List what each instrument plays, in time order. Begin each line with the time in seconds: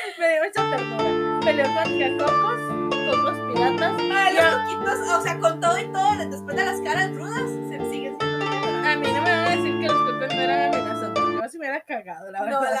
0.56 steel-string acoustic guitar D3, bouzouki A4
0.78 bouzouki G4
0.99 steel-string acoustic guitar A3 D4 F4, bouzouki A4
1.41 steel-string acoustic guitar A2, bouzouki A#4
1.64 bouzouki A4
1.84 steel-string acoustic guitar A3 D4 F4, bouzouki C#5
2.19 bouzouki E5
2.26 steel-string acoustic guitar D3, bouzouki D5
2.69 steel-string acoustic guitar A3 D4 F4
2.91 bouzouki C#5
3.11 steel-string acoustic guitar A2, bouzouki D5
3.53 steel-string acoustic guitar F3 D4 F4, bouzouki A#4
3.78 bouzouki A4
3.96 steel-string acoustic guitar D4 F4, bouzouki A#4
4.38 steel-string acoustic guitar G2, bouzouki A4
4.80 steel-string acoustic guitar A#3 D4 G4
5.23 steel-string acoustic guitar D3
5.66 steel-string acoustic guitar A#3 D4 G4
6.09 steel-string acoustic guitar G2
6.51 steel-string acoustic guitar A#3 D4 G4
6.93 steel-string acoustic guitar D3
7.36 steel-string acoustic guitar A#3 D4 G4
7.78 steel-string acoustic guitar A#3 D4 G4
8.20 steel-string acoustic guitar D3, bouzouki A4
8.41 bouzouki G4
8.46 bouzouki A4
8.52 bouzouki G4
8.63 steel-string acoustic guitar A3 D4 F4, bouzouki A4
9.04 steel-string acoustic guitar A2, bouzouki A#4
9.26 bouzouki A4
9.46 steel-string acoustic guitar A3 D4 F4, bouzouki C#5
9.89 steel-string acoustic guitar D3, bouzouki D5
10.30 steel-string acoustic guitar A3 D4 F4, bouzouki F5
10.73 steel-string acoustic guitar A2, bouzouki E5
11.16 steel-string acoustic guitar A3 D4 F4, bouzouki D5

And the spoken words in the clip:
Nora. Peleó contra Cocos, Cocos Piratas. Yo- los coquitos, o sea, con todo y todo, después de las caras rudas, se- siguen siendo muy adorables. A mí no me van a decir que los Cocos no eran amenazantes. Yo así me hubiera cagado, la No, verdad.